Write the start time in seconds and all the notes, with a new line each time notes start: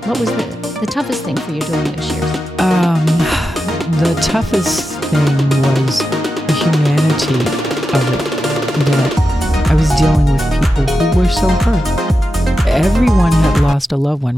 Already playing: A#2 F3 C4 D4 A#4
0.02 A#2 C4 F4 A#4 F5, closed hi-hat
0.15 C4, snare, open hi-hat
0.27 A#2 C4 F4 A#4 C5 D5, closed hi-hat
0.39 A#4, kick, snare, closed hi-hat
0.51 closed hi-hat
0.63 D4, open hi-hat
0.76 D5, closed hi-hat
0.88 C5, kick, closed hi-hat
1.00 A#2 C4 F4 A#4 G#5, closed hi-hat
1.12 A#4, snare, open hi-hat
1.24 D4, closed hi-hat
1.36 D#2 D#3 A#3 D#4 F#4 D#5 F#5, kick, snare, closed hi-hat, riser
1.49 closed hi-hat
1.61 D#5, snare, open hi-hat
1.73 D#3 A#3 D#4 F#4 A#4 D#5, closed hi-hat
1.85 F#4, kick, snare, closed hi-hat
1.98 D#3 A#3 D#4 F#4 F5, closed hi-hat
2.10 D#4, snare, open hi-hat
2.22 D#3 A#3 D#4 F#4 D#5 F#5, closed hi-hat
2.34 D#3 A#3 D#4 F#4 D#5 F#5, kick, snare, closed hi-hat
2.46 closed hi-hat
2.58 D#5, snare, open hi-hat
2.71 D#3 A#3 D#4 F#4 A#4 D#5, closed hi-hat
2.83 F#4, kick, snare, closed hi-hat
2.95 D#3 A#3 D#4 F#4 F5, closed hi-hat
3.07 D#4, snare, open hi-hat
3.19 D#3 A#3 D#4 F#4 D#5 F#5, closed hi-hat
3.31 F2 D#3 F3 A#3 C4 D#4 F4 G#4 D#5 F5, kick, snare, closed hi-hat
3.44 closed hi-hat
3.56 D#5, snare, open hi-hat
3.68 D#3 A#3 D#4 F4 A#4 D#5, closed hi-hat
3.80 F4, kick, snare, closed hi-hat
3.93 D#3 A#3 D#4 F4 F5, closed hi-hat
4.05 D#4, snare, open hi-hat
4.17 D#3 A#3 D#4 F4 D#5 F5, closed hi-hat
4.29 D#3 A#3 D#4 F4 D#5 F5, kick, snare, closed hi-hat
4.41 closed hi-hat
4.54 D#5, snare, open hi-hat
4.66 D#3 A#3 D#4 F4 A#4 D#5, closed hi-hat
4.78 F4, kick, snare, closed hi-hat
4.90 D#3 A#3 D#4 F4 F5, closed hi-hat
5.02 D#4, snare, open hi-hat
5.15 D#3 A#3 D#4 F4 D#5 F5, closed hi-hat
5.27 G#2 D#3 A#3 D#4 F#4 G#4 D#5 F#5, kick, snare, closed hi-hat
5.39 snare, closed hi-hat
5.51 D#5, snare, open hi-hat
5.63 D#3 A#3 D#4 F#4 A#4 D#5, snare, closed hi-hat
5.76 D#3 A#3 D#4 F#4 D#5 F#5, kick, snare, closed hi-hat
5.88 snare, closed hi-hat
6.00 D#5, snare, open hi-hat
6.12 D#3 A#3 D#4 F#4 A#4 D#5, snare, closed hi-hat
6.24 D#3 A#3 D#4 F#4 D#5 F#5, kick, snare, closed hi-hat
6.37 snare, closed hi-hat
6.49 D#5, snare, open hi-hat
6.61 D#3 A#3 D#4 F#4 A#4 D#5, snare, closed hi-hat
6.73 D#3 A#3 D#4 F#4 F#5, kick, snare, closed hi-hat
6.85 snare, closed hi-hat
6.98 D#5, snare, open hi-hat
7.10 D#3 A#3 D#4 F#4 A#4 D#5, snare, closed hi-hat
7.22 A#2 D3 A#3 D4 F4 D5 F5, kick, snare, closed hi-hat
7.28 snare
7.34 snare, closed hi-hat
7.40 snare
7.46 D3 A#3 D4 F4 D5 F5, snare, open hi-hat
7.52 snare
7.59 snare, closed hi-hat
7.65 snare
7.71 D3 A#3 D4 F4 D5 F5, kick, snare, closed hi-hat
7.77 snare
7.83 snare, closed hi-hat
7.89 snare
7.95 D3 A#3 D4 F4 D5 F5, snare, open hi-hat
8.01 snare
8.07 snare, closed hi-hat
8.13 snare
8.19 D3 A#3 D4 F4 D5 F5, kick, snare, closed hi-hat
8.26 snare
8.32 snare, closed hi-hat
8.38 snare
8.44 D3 A#3 D4 F4 D5 F5, snare, open hi-hat
8.50 snare
8.56 snare, closed hi-hat
8.62 snare
8.68 D3 A#3 D4 F4 D5 F5, kick, snare, closed hi-hat
8.74 snare
8.81 snare, closed hi-hat
8.87 snare
8.93 D3 A#3 D4 F4 D5 F5, snare, open hi-hat
8.99 snare
9.05 snare, closed hi-hat
9.11 snare
9.17 D#1 F#3 A#3 D#4 A#4 D#5 F#5 A#5, kick, closed hi-hat, sub drop, shaker
9.29 A#4 A#5, closed hi-hat, shaker
9.41 D#1 F#4 F#5, open hi-hat, shaker
9.54 F#3 D#4 A#4 D#5, closed hi-hat, shaker
9.66 D#1, kick, clap, closed hi-hat, shaker
9.78 F#3 D#4 A#4 F5 A#5, closed hi-hat
9.90 D#1 F#4 F5 F#5 G#5, open hi-hat, shaker
10.02 F#3 D#4 A#4 D#5, closed hi-hat, shaker
10.15 D#1, kick, closed hi-hat, shaker
10.26 A#4 A#5, closed hi-hat, shaker
10.39 D#1 F#4 F#5, open hi-hat, shaker
10.51 D#4 D#5, closed hi-hat, shaker
10.63 D#1, kick, clap, closed hi-hat, shaker
10.75 F#3 D#4 A#4 F#5 A#5, closed hi-hat
10.88 D#1 F#4 G#4 F5 F#5, open hi-hat, shaker
11.00 D#4 D#5, closed hi-hat, shaker
11.12 F1 F3 G#3 F4 C5 D#5, kick, closed hi-hat, shaker
11.24 F4 F5, closed hi-hat, shaker
11.36 F1 D#4 D#5 F5 A#5, open hi-hat, shaker
11.48 G#3 C4 F4 C5 D#5, closed hi-hat, shaker
11.61 F1, kick, clap, closed hi-hat, shaker
11.73 G#3 F4 C5 F5, closed hi-hat
11.85 F1 D#4 D#5, open hi-hat, shaker
11.98 G#3 C4 F4 C5 D#5, closed hi-hat, shaker
12.10 F1, kick, closed hi-hat, shaker
12.22 F4 F5, closed hi-hat, shaker
12.34 F1 D#4 D#5, open hi-hat, shaker
12.46 C4 C5, closed hi-hat, shaker
12.58 F1, kick, clap, closed hi-hat, shaker
12.71 G#3 F4 C5 F5 G#5, closed hi-hat
12.83 F1 D#4 D#5, open hi-hat, shaker
12.95 C4 C5, closed hi-hat, shaker
13.07 G#1 G#2 D#3 G#3 C4 D#4 C5 D#5 G#5 C6, kick, closed hi-hat, shaker
13.20 G#4 G#5, closed hi-hat, shaker
13.31 G#1 D#4 D#5, open hi-hat, shaker
13.44 G#2 G#3 C4 D#4 C5 D#5, closed hi-hat, shaker
13.56 G#1, kick, clap, closed hi-hat, shaker
13.68 G#2 G#3 D#4 G#4 C5 F5 G#5, closed hi-hat